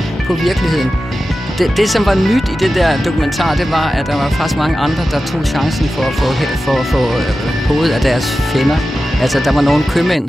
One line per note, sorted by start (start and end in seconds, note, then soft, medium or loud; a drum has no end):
0.00 0.16 A1 medium
0.00 0.18 D3 medium
0.00 0.18 F#3 medium
0.00 0.19 A3 medium
0.00 floor tom medium
0.18 0.36 B1 medium
0.18 0.36 B2 medium
0.18 0.37 F#3 medium
0.18 0.37 B3 medium
0.18 0.37 D5 medium
0.18 kick loud
0.18 floor tom medium
0.37 0.55 B1 medium
0.37 0.54 B2 medium
0.37 0.55 B2 medium
0.37 0.54 F#3 medium
0.37 0.56 F#3 medium
0.37 0.56 B3 medium
0.37 0.57 D4 loud
0.37 0.58 C#5 medium
0.48 floor tom medium
0.55 0.73 B1 medium
0.55 0.73 B2 medium
0.55 0.81 B2 medium
0.55 0.73 F#3 medium
0.55 0.81 F#3 medium
0.55 0.81 B3 medium
0.55 0.81 D4 medium
0.55 0.75 B4 medium
0.55 kick loud
0.65 floor tom medium
0.75 0.92 B1 medium
0.75 0.92 B2 medium
0.75 0.92 F#3 medium
0.75 1.31 C#5 medium
0.93 1.10 B1 medium
0.93 1.11 B2 medium
0.93 1.10 F#3 medium
0.93 kick medium
0.93 floor tom medium
1.11 1.29 F#1 medium
1.11 1.29 B2 medium
1.11 1.30 B2 medium
1.11 1.30 F#3 medium
1.11 1.31 B3 medium
1.11 1.31 D4 medium
1.11 mid tom medium
1.20 floor tom medium
1.29 1.47 B1 medium
1.29 1.48 B2 medium
1.29 1.56 B2 medium
1.29 1.48 F#3 medium
1.29 1.56 F#3 medium
1.29 1.49 B3 medium
1.29 1.56 B3 medium
1.29 1.56 D4 medium
1.29 1.50 B4 medium
1.29 kick loud
1.29 snare medium
1.29 mid tom medium
1.49 1.67 G1 medium
1.49 1.66 B2 medium
1.49 1.67 F#3 medium
1.49 1.67 B3 medium
1.49 1.69 A4 medium
1.49 floor tom medium
1.67 1.85 A1 medium
1.67 1.85 A2 medium
1.67 1.85 E3 loud
1.67 1.86 A3 loud
1.67 1.88 C#5 medium
1.67 kick loud
1.67 floor tom medium
1.86 2.04 A1 medium
1.86 2.03 A2 medium
1.86 2.04 E3 medium
1.86 2.05 E3 medium
1.86 2.06 A3 medium
1.86 2.06 C#4 medium
1.86 2.06 E4 loud
1.86 2.23 A4 medium
1.97 floor tom medium
2.04 2.39 A1 medium
2.04 2.22 A2 medium
2.04 2.22 E3 medium
2.04 2.31 E3 medium
2.04 2.31 A3 medium
2.04 2.31 C#4 medium
2.04 2.31 E4 medium
2.04 kick loud
2.17 floor tom medium
2.24 2.42 A2 medium
2.24 2.41 E3 medium
2.24 2.63 B4 medium
2.43 2.60 A1 medium
2.43 2.60 A2 medium
2.43 2.61 E3 medium
2.43 kick medium
2.43 floor tom medium
2.62 2.79 A1 medium
2.62 2.79 A2 medium
2.62 2.80 E3 medium
2.62 2.80 A3 medium
2.62 2.80 C#4 medium
2.62 2.80 E4 medium
2.62 2.82 A4 medium
2.62 mid tom medium
2.71 floor tom medium
2.81 3.01 A1 medium
2.81 2.99 A2 medium
2.81 3.00 E3 medium
2.81 2.99 E3 medium
2.81 3.00 A3 medium
2.81 2.99 A3 loud
2.81 3.00 C#4 medium
2.81 3.00 E4 medium
2.81 3.09 G4 medium
2.81 kick medium
2.81 snare medium
2.81 mid tom medium
3.00 3.16 G1 medium
3.00 3.17 G2 medium
3.00 3.17 D3 medium
3.00 3.18 G3 loud
3.00 floor tom medium
3.18 3.35 G1 medium
3.18 3.35 G2 medium
3.18 3.35 D3 medium
3.18 3.38 D5 medium
3.18 kick medium
3.18 floor tom medium
3.37 3.54 G1 medium
3.37 3.54 G2 medium
3.37 3.55 D3 medium
3.37 3.54 D3 medium
3.37 3.54 G3 medium
3.37 3.55 B3 medium
3.37 3.55 D4 loud
3.37 3.74 C#5 medium
3.46 floor tom medium
3.55 3.73 G1 medium
3.55 3.73 G2 medium
3.55 3.80 D3 medium
3.55 3.73 D3 medium
3.55 3.80 G3 medium
3.55 3.80 B3 medium
3.55 3.80 D4 medium
3.55 kick loud
3.65 floor tom medium
3.74 3.92 G1 medium
3.74 3.92 G2 medium
3.74 3.92 D3 medium
3.74 4.27 B4 medium
3.93 4.10 G1 medium
3.93 4.11 G2 medium
3.93 4.11 D3 medium
3.93 kick medium
3.93 floor tom medium
4.12 4.28 D2 medium
4.12 4.30 G2 medium
4.12 4.29 D3 medium
4.12 4.30 D3 medium
4.12 4.30 G3 medium
4.12 4.30 B3 medium
4.12 4.30 D4 medium
4.12 mid tom medium
4.22 floor tom medium
4.31 4.48 B1 medium
4.31 4.49 G2 medium
4.31 4.49 D3 medium
4.31 4.49 G3 medium
4.31 4.50 B3 medium
4.31 4.50 D4 medium
4.31 4.69 C5 medium
4.31 kick loud
4.31 snare medium
4.31 mid tom medium
4.50 4.66 C2 medium
4.50 4.68 C3 medium
4.50 4.68 E3 medium
4.50 4.68 G3 loud
4.50 floor tom medium
4.69 4.85 C2 medium
4.69 4.86 C3 medium
4.69 4.86 E3 medium
4.69 5.76 D5 medium
4.69 kick loud
4.69 floor tom medium
4.87 5.03 C2 medium
4.87 5.04 C3 medium
4.87 5.04 E3 medium
4.87 5.05 G3 medium
4.87 5.05 C4 medium
4.87 5.05 E4 loud
4.87 mid tom medium
4.98 floor tom medium
5.05 5.39 C2 medium
5.05 5.30 C3 medium
5.05 5.22 C3 medium
5.05 5.22 E3 medium
5.05 5.30 G3 medium
5.05 5.30 C4 medium
5.05 5.30 E4 medium
5.05 kick loud
5.16 floor tom medium
5.24 5.41 C3 medium
5.24 5.41 E3 medium
5.43 5.60 D2 medium
5.43 5.61 D3 medium
5.43 5.61 A3 loud
5.43 5.60 D4 medium
5.43 kick medium
5.43 floor tom medium
5.61 5.78 G#1 medium
5.61 5.78 D3 medium
5.61 5.80 D3 medium
5.61 5.79 A3 medium
5.61 5.78 A3 medium
5.61 5.80 D4 medium
5.61 5.80 F#4 medium
5.61 mid tom medium
5.73 floor tom medium
5.79 5.97 A1 medium
5.79 5.97 A2 medium
5.79 5.97 E3 medium
5.79 6.04 E3 medium
5.79 5.97 G3 medium
5.79 6.04 A3 medium
5.79 6.04 C#4 medium
5.79 6.05 E4 medium
5.79 kick medium
5.79 snare medium
5.98 6.15 A1 medium
5.98 6.16 A2 medium
5.98 6.16 E3 medium
5.98 6.16 G3 loud
5.98 floor tom medium
6.02 6.39 C#5 medium
6.16 6.33 B1 medium
6.16 6.71 B2 medium
6.16 6.74 F#3 medium
6.16 6.89 B3 medium
6.16 6.72 B3 medium
6.16 6.72 D4 medium
6.16 6.90 D4 medium
6.16 6.90 F#4 medium
6.16 6.72 F#4 medium
6.16 6.91 B4 medium
6.16 kick loud
6.16 floor tom medium
6.16 crash loud
6.36 6.51 B1 medium
6.41 6.66 D5 medium
6.54 6.70 B1 medium
6.54 kick loud
6.54 floor tom medium
6.67 6.74 D5 medium
6.72 6.88 B1 medium
6.72 7.25 B2 medium
6.72 7.27 F#3 medium
6.72 7.27 B3 medium
6.72 7.29 D4 medium
6.72 7.29 F#4 medium
6.72 floor tom medium
6.76 7.12 E5 medium
6.90 7.07 B1 medium
6.90 7.64 B3 medium
6.90 7.65 D4 medium
6.90 7.66 F#4 medium
6.90 7.65 B4 medium
6.90 kick medium
6.90 floor tom medium
7.09 7.25 B1 medium
7.09 7.47 D5 medium
7.20 floor tom medium
7.26 7.44 B1 medium
7.26 7.64 B2 medium
7.26 7.65 F#3 medium
7.26 7.64 B3 medium
7.26 7.66 D4 medium
7.26 7.66 F#4 medium
7.26 kick loud
7.26 snare medium
7.45 7.61 G#1 medium
7.45 7.68 D5 medium
7.45 floor tom medium
7.64 7.81 A1 loud
7.64 8.37 A2 medium
7.64 8.20 A2 medium
7.64 8.20 D3 medium
7.64 8.36 D3 medium
7.64 8.20 A3 medium
7.64 8.38 D4 medium
7.64 8.20 D4 medium
7.64 8.39 F#4 medium
7.64 8.19 F#4 medium
7.64 8.38 A4 medium
7.64 8.24 C#5 medium
7.64 kick loud
7.64 floor tom medium
7.82 7.98 A1 medium
8.01 8.17 A1 medium
8.01 kick loud
8.01 floor tom medium
8.19 8.35 A1 medium
8.19 8.75 A2 medium
8.19 8.75 D3 medium
8.19 8.76 A3 medium
8.19 8.77 D4 medium
8.19 8.77 F#4 medium
8.19 floor tom medium
8.23 8.57 A4 medium
8.38 8.54 A1 medium
8.38 8.93 A2 medium
8.38 8.93 D3 medium
8.38 8.94 D4 medium
8.38 8.95 F#4 medium
8.38 8.94 A4 medium
8.38 kick medium
8.38 floor tom medium
8.56 8.73 D2 medium
8.56 8.77 C#5 medium
8.67 floor tom medium
8.76 8.92 A1 medium
8.76 8.94 A2 medium
8.76 8.94 D3 medium
8.76 8.94 A3 medium
8.76 8.95 D4 medium
8.76 8.96 F#4 medium
8.76 8.96 D5 medium
8.76 kick loud
8.76 snare medium
8.94 9.10 B1 medium
8.94 9.49 B2 medium
8.94 9.50 G3 medium
8.94 9.68 B3 loud
8.94 9.50 B3 medium
8.94 9.67 D4 medium
8.94 9.50 D4 loud
8.94 9.66 G4 medium
8.94 9.66 B4 medium
8.94 9.32 C#5 loud
8.94 floor tom medium
9.14 9.29 B1 medium
9.14 kick loud
9.14 floor tom medium
9.31 9.47 B1 medium
9.31 9.67 D5 loud
9.50 9.66 B1 medium
9.50 9.85 B2 medium
9.50 9.87 G3 medium
9.50 9.87 B3 medium
9.50 9.88 D4 medium
9.50 kick loud
9.50 floor tom loud
9.67 9.84 B1 medium
9.67 9.87 B3 medium
9.67 9.86 D4 medium
9.67 9.86 G4 medium
9.67 9.86 B4 medium
9.67 10.06 E5 medium
9.67 floor tom medium
9.87 10.03 B1 medium
9.87 10.15 B2 medium
9.87 10.15 F#3 loud
9.87 10.15 F#3 medium
9.87 10.15 B3 medium
9.87 10.15 B3 loud
9.87 10.15 D4 loud
9.87 10.15 F#4 loud
9.87 10.15 B4 medium
9.87 kick medium
9.87 floor tom medium
10.04 10.15 B1 medium
10.04 10.15 D5 loud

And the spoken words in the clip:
på virkeligheden. Det, det, som var nyt i det der dokumentar, det var, at der var faktisk mange andre, der tog chancen for at få, for, for, øh, hovedet af deres fjender. Altså, der var nogle købmænd,